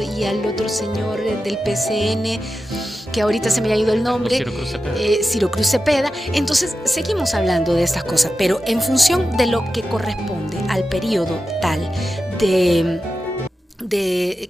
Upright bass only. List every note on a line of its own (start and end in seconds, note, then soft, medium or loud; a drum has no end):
0.00 0.19 C2 medium
0.20 0.54 D2 loud
0.55 0.91 F#2 medium
0.91 1.12 G2 medium
1.14 muted upright bass stroke soft
1.28 1.63 A2 loud
1.63 1.84 B2 loud
1.85 muted upright bass stroke soft
1.99 2.33 G2 medium
2.34 2.69 C2 medium
2.70 3.05 D2 medium
3.06 3.39 E2 medium
3.40 3.76 C2 loud
3.76 4.11 F1 medium
4.12 4.47 G#1 medium
4.48 4.83 C2 medium
4.84 5.19 E2 medium
5.20 5.55 F2 medium
5.55 5.90 G2 medium
5.90 6.25 A2 medium
6.25 6.59 F2 loud
6.60 6.96 D2 medium
6.96 7.31 F2 medium
7.31 7.67 E2 medium
7.67 8.03 C2 loud
8.03 8.38 B1 medium
8.38 8.74 A1 medium
8.75 9.10 G1 loud
9.10 9.46 E1 loud
9.46 9.81 F1 medium
9.82 10.17 G1 loud
10.18 10.53 G#1 medium
10.54 10.89 C2 loud
10.89 11.23 D2 medium
11.24 11.59 G2 medium
11.59 11.94 F2 medium
11.94 12.29 G2 loud
12.29 12.64 F#2 medium
12.65 13.00 E2 loud
13.01 13.36 D2 medium
13.36 13.47 C2 loud